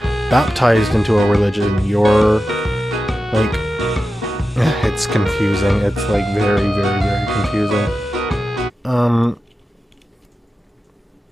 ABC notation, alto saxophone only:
X:1
M:4/4
L:1/8
Q:"Swing" 1/4=138
K:Cblyd
V:1 name="Alto saxophone"
A ^F =F ^D A3 z | z d =B _B2 A ^F A | B3 z3 A2 | B2 B z f g e g |
f2 ^d _d =B _B A ^F |]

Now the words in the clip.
baptized into a religion. You're like it's confusing. It's like very, very, very confusing. Um,